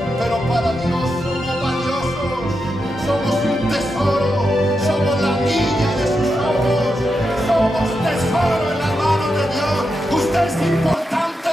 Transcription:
Already playing: G3 G4 F5
0.02 E1 E2 E3 C4 G4 C5
0.22 E1 E2 C4 G4
0.43 E1 E2 C4 G4 C5
0.62 E1 E2 C4 G4
0.82 F1 F2 F3 C4 F4 A5
1.02 F1 F2 C4 F4
1.22 F1 F2 C4 F4 C5 F6
1.42 F1 F2 C4 F4
1.62 F1 F2 C4 F4 D6
1.82 F1 F2 C4 F4
2.02 F1 F2 C4 F4 C5 C6
2.22 F1 F2 C4 F4
2.42 G1 G2 C4 E4 A#5
2.61 G1 G2 C4 E4
2.81 G1 G2 C4 E4 A#4 C5 G5
3.01 G1 G2 C4 E4
3.21 A1 A2 C4 F4 D5
3.41 A1 A2 C4 F4
3.61 A1 A2 C4 F4 C5
3.81 A1 A2 C4 F4
4.00 G1 G2 B3 G4 B4 D5
4.20 G1 G2 B3 G4
4.39 G1 G2 B3 G4 B4 D5 A5
4.59 G1 G2 B3 G4
4.79 G1 G2 D3 B3 G4 B4 G5
4.98 G1 G2 B3 D4 G4
5.17 G1 G2 B3 G4 B4 F5
5.37 G1 G2 B3 G4
5.57 A1 A2 C4 F#4 A4 E5
5.77 A1 A2 C4 D4 F#4
5.96 A1 A2 C4 F#4 C5 D5
6.17 A1 A2 C4 F#4
6.37 B1 B2 B3 G4
6.58 B1 B2 B3 G4
6.78 B1 B2 B3 G4 B4
6.98 B1 B2 B3 G4
7.18 A1 A2 C4 A4 C5
7.38 A1 A2 C4 E4 A4
7.58 A1 A2 C4 A4 C5 A5
7.77 A1 A2 C4 A4
7.98 F1 F2 C4 A4 B4 G5
8.19 F1 F2 C4 F4 A4
8.40 F1 F2 C4 A4 C5 F5
8.61 F1 F2 C4 A4
8.82 G1 G2 C4 G4 D5
9.04 G1 G2 C4 G4
9.25 G1 G2 C4 G4 A4 C5
9.46 G1 G2 C4 G4
9.67 G1 G2 B3 G4 B4
9.88 G1 G2 B3 D4 G4 A4
10.09 G1 G2 B3 G4 B4
10.30 G1 G2 B3 F4 G4
10.51 C2 C3 E3 E4 G4 E5 G5
10.62 E4
10.72 C5
10.82 G5

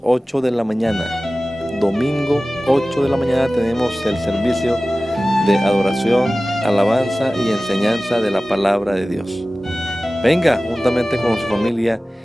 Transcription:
0.86 E2 F#5
1.23 B3 E5
1.60 E4 G4
1.96 E4 G4 D5
2.32 B2
2.68 E4 G4 C5
3.04 E2 B4
3.40 B3
3.75 D#4 A4 D#5
4.11 E2 E5
4.46 B3
4.82 E4 G4
5.17 C2 A5
5.52 C4 G5
5.89 E4 G4
6.25 A1 F5
6.61 C4 E5
6.99 F4 A4
7.36 B1 D#5
7.73 B3
8.11 F#4
8.50 F#4
8.89 F#2
9.28 F#4
9.65 E2 F#5
10.03 B3 E5
10.40 E4 G4
10.77 E4 G4 D5
11.14 B2
11.51 E4 G4 C5

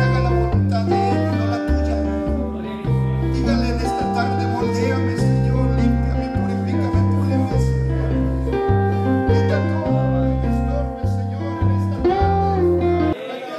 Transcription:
Already playing: C2 F3 F4 C5
0.29 F4
0.52 G2
0.87 F4
0.91 G4
1.10 G2 D#4
1.32 D4
1.46 G3
1.68 D2 G2
2.05 G3
2.26 D2 G2
2.64 G3
2.84 C2 C3 A#4
3.22 E4
3.44 G3 A#3
3.79 E4
3.85 G4
4.01 G2
4.22 G4
4.38 E4
4.59 G2 G3 A#4
4.82 A#4
4.96 E4
5.18 C2 C3 C4
5.55 C4
5.77 E3 A#3
6.14 C4
6.35 G2
6.73 E4
6.93 G2 E3
7.30 C4
7.51 C2 C3 A#4
7.89 E4
8.11 G3 C4
8.47 A#4
8.53 G4
8.68 G2 C3
8.92 G4
9.05 C4
9.27 G2 G3 A#4
9.49 C5
9.64 E4
9.85 C2 C3 C4
10.22 C4
10.43 E3 A#3
11.03 G2
11.40 E4
11.61 G2 E3
11.98 D2 C4
12.04 G4
12.10 E2
12.20 F2
12.56 D#4
12.61 F4
12.78 F3 F4
13.00 D#4

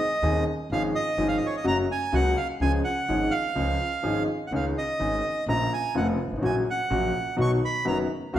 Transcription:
Already playing: D#5
0.22 D#1 D#2 D#3 G#3 C4 G#4
0.70 G#1 G#2 F3 G#3 C#4 G#4 F5
0.95 D#5
1.17 G#1 G#2 F3 G#3 C#4 G#4
1.28 F5
1.38 D#5
1.46 C#5
1.57 D#5
1.64 F#1 F#2 C#3 F#3 A#3 F#4 A#5
1.92 G#5
2.12 C#2 C#3 F#3 A#3 F#4 F#5
2.37 F5
2.60 C#2 C#3 F3 G#3 C#4 G#4 G#5
2.84 F#5
3.08 G#1 G#2 F3 G#3 C#4 G#4
3.31 F5
3.55 C#2 C#3 F3 G#3 C#4 G#4
4.03 G#1 G#2 F3 G#3 C#4 G#4
4.47 F#5
4.51 C#2 C#3 D#3 G#3 C#4 G#4
4.55 F5
4.78 D#5
4.99 G#1 G#2 D#3 G#3 C#4 G#4
5.46 A#1 A#2 C#3 F3 A#3 F4 A#5
5.74 G#5
5.95 F1 F2 C#3 F3 A#3 F4 F#5
6.25 G1
6.31 G#1
6.36 A1
6.42 A#1 A#2 C#3 F#3 A#3 F#4 G#5
6.70 F#5
6.90 A#1 A#2 C#3 F#3 A#3 F#4
7.36 B1 B2 D#3 F#3 B3 F#4
7.41 C#6
7.65 B5
7.85 F#1 F#2 D#3 F#3 B3 F#4 A#5
8.33 C2 C3 D#3 G#3 C4 F#4

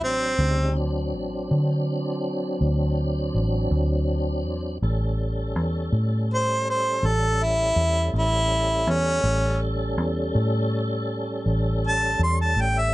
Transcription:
Already playing: F#3 D4 C5
0.02 A1 C4
0.39 D2 C#3 G3 D#4
0.76 F#3 C4 D4
1.14 A1
1.51 D3
2.61 D2
3.34 A1
3.71 D2
4.45 E2
4.82 A1 G3 C#4 A4
5.56 E2
5.92 A2
6.34 C5
6.70 C5
7.03 A1 A4
7.43 E4
7.76 E2
8.14 A1
8.18 E4
8.87 E2 C#4
9.24 A1 G3 C#4 A4
9.98 E2
10.35 A2
11.46 A1
11.87 A5
12.19 E2
12.24 C6
12.41 A5
12.56 A1
12.61 G5
12.79 E5

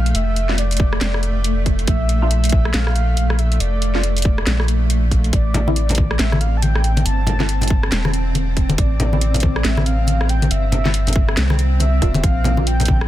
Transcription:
Already playing: A#1 A3 F5
0.06 closed hi-hat
0.15 F1 E5, closed hi-hat
0.36 closed hi-hat
0.49 A#3 D4 F4, snare
0.58 D5, closed hi-hat
0.71 closed hi-hat
0.77 kick, closed hi-hat
0.93 cross-stick
1.01 F1 D5, snare, closed hi-hat
1.14 cross-stick
1.23 closed hi-hat
1.44 closed hi-hat
1.66 kick, closed hi-hat
1.79 closed hi-hat
1.87 A#1 E5, kick, closed hi-hat
2.09 closed hi-hat
2.22 A#3 D4 F4
2.31 closed hi-hat
2.44 closed hi-hat
2.49 kick, closed hi-hat
2.65 cross-stick
2.74 A#1 F5, snare, closed hi-hat
2.87 cross-stick
2.96 closed hi-hat
3.17 closed hi-hat
3.30 cross-stick
3.39 E5, closed hi-hat
3.52 closed hi-hat
3.60 F1 D5, closed hi-hat
3.82 closed hi-hat
3.95 A#3 D4 F4, snare
4.04 closed hi-hat
4.17 closed hi-hat
4.22 kick, closed hi-hat
4.38 cross-stick
4.47 A#1, snare, closed hi-hat
4.60 cross-stick
4.68 closed hi-hat
4.90 closed hi-hat
5.11 kick, closed hi-hat
5.24 closed hi-hat
5.33 A1 C4 D5, kick, closed hi-hat
5.54 closed hi-hat, low conga
5.67 A3 C4 E4, high conga
5.76 closed hi-hat
5.89 closed hi-hat, low conga
5.95 kick, closed hi-hat, high conga
6.11 cross-stick
6.19 A1 E5, snare, closed hi-hat
6.32 cross-stick, high conga
6.41 F5, closed hi-hat
6.57 A5
6.62 G5, closed hi-hat, high conga
6.75 cross-stick
6.84 closed hi-hat
6.97 closed hi-hat, high conga
7.05 G1 A5, closed hi-hat
7.27 closed hi-hat, low conga
7.40 A3 C4 E4, snare, high conga
7.49 closed hi-hat
7.61 closed hi-hat, low conga
7.68 kick, closed hi-hat
7.83 cross-stick
7.92 E1, snare, closed hi-hat
8.05 cross-stick, high conga
8.14 closed hi-hat
8.35 closed hi-hat, high conga
8.57 kick, closed hi-hat
8.69 closed hi-hat, high conga
8.78 A1 D5, kick, closed hi-hat
9.00 closed hi-hat, low conga
9.13 A3 C4 E4, high conga
9.21 closed hi-hat
9.34 closed hi-hat, low conga
9.40 kick, closed hi-hat, high conga
9.56 cross-stick
9.65 A1 E5, snare, closed hi-hat
9.77 cross-stick, high conga
9.86 F5, closed hi-hat
10.07 closed hi-hat, high conga
10.21 cross-stick
10.29 G5, closed hi-hat
10.42 closed hi-hat, high conga
10.51 G1 E5, closed hi-hat
10.72 closed hi-hat, low conga
10.85 A3 C4 E4, snare, high conga
10.94 closed hi-hat
11.07 closed hi-hat, low conga
11.13 kick, closed hi-hat
11.29 cross-stick
11.37 C2, snare, closed hi-hat
11.50 cross-stick, high conga
11.59 closed hi-hat
11.80 E5, closed hi-hat, high conga
12.02 E1 A#3 D4 F4, kick, closed hi-hat
12.14 closed hi-hat, high conga
12.24 A#1 F5, kick, closed hi-hat
12.44 closed hi-hat, low conga
12.57 A#3 D4 F4, high conga
12.67 G5, closed hi-hat
12.80 closed hi-hat, low conga
12.86 kick, closed hi-hat, high conga
13.01 cross-stick

